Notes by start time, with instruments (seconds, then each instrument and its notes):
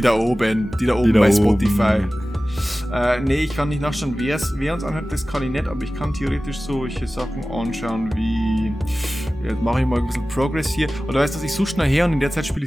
Already playing: 808-style bass D1, ambient pad D3 F#3 A3 C#4 E4
0.04 closed hi-hat
0.27 closed hi-hat
0.50 synth bell F#6, closed hi-hat
0.73 808-style bass B1, ambient pad B3 F#4, synth bell E6, kick, closed hi-hat
1.19 closed hi-hat
1.42 808-style bass B1, kick, closed hi-hat
1.65 synth bell D6, snare, closed hi-hat
1.88 808-style bass B1, kick, closed hi-hat
2.11 synth bell E6, closed hi-hat
2.34 808-style bass B1, synth bell D6, kick, closed hi-hat
2.57 808-style bass A1, ambient pad E3 G3 A3 C#4 G4, synth bell E6, kick, closed hi-hat
3.03 closed hi-hat
3.27 808-style bass A1, kick, closed hi-hat
3.50 snare, closed hi-hat
3.73 closed hi-hat
3.96 closed hi-hat
4.19 synth bell F#6, closed hi-hat
4.42 808-style bass F#1, ambient pad F#3 A3 F#4, synth bell E6, kick, closed hi-hat
4.88 closed hi-hat
5.11 808-style bass F#1, kick, closed hi-hat
5.34 synth bell D6, snare, closed hi-hat
5.58 808-style bass F#1, kick, closed hi-hat
5.80 closed hi-hat
6.04 808-style bass F#1, synth bell C#6, kick, closed hi-hat
6.27 808-style bass D1, ambient pad D3 F#3 A3 C#4 E4, harp F#5, kick, closed hi-hat
6.50 harp C#5
6.73 harp E4, closed hi-hat
6.95 808-style bass D1, harp F#5, kick, cross-stick, closed hi-hat
7.19 harp C#5, snare, closed hi-hat
7.42 harp E4, closed hi-hat
7.65 harp F#5, closed hi-hat
7.88 harp C#5, closed hi-hat
8.11 808-style bass B1, ambient pad D3 B3 F#4 C#5, harp D4, kick, closed hi-hat
8.35 harp A5
8.57 harp C#5, closed hi-hat
8.81 808-style bass B1, harp D4, kick, closed hi-hat
9.04 snare, closed hi-hat
9.27 808-style bass B1, harp C#5, kick, closed hi-hat
9.50 harp D4, closed hi-hat
9.73 808-style bass B1, harp A5, kick, closed hi-hat
9.96 808-style bass A1, ambient pad E3 G3 G4 C#5, harp A5, kick, closed hi-hat
10.20 harp C#5
10.42 harp G4, closed hi-hat
10.65 808-style bass A1, harp A5, kick, cross-stick, closed hi-hat
10.88 harp C#5, snare, closed hi-hat
11.12 harp G4, closed hi-hat
11.34 harp A5, closed hi-hat
11.58 harp C#5, closed hi-hat
11.80 808-style bass F#1, ambient pad F#3 F#4, harp F#4, kick, closed hi-hat
12.03 harp A5
12.26 harp E5, closed hi-hat
12.50 808-style bass F#1, harp F#4, kick, closed hi-hat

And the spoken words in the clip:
da oben, die da oben die da bei Spotify. Oben. Äh, nee, ich kann nicht nachschauen, wer uns anhört, das kann ich nicht, aber ich kann theoretisch solche Sachen anschauen wie, jetzt mache ich mal ein bisschen Progress hier. Oder weißt du, ich suche schnell her und in der Zeit spiele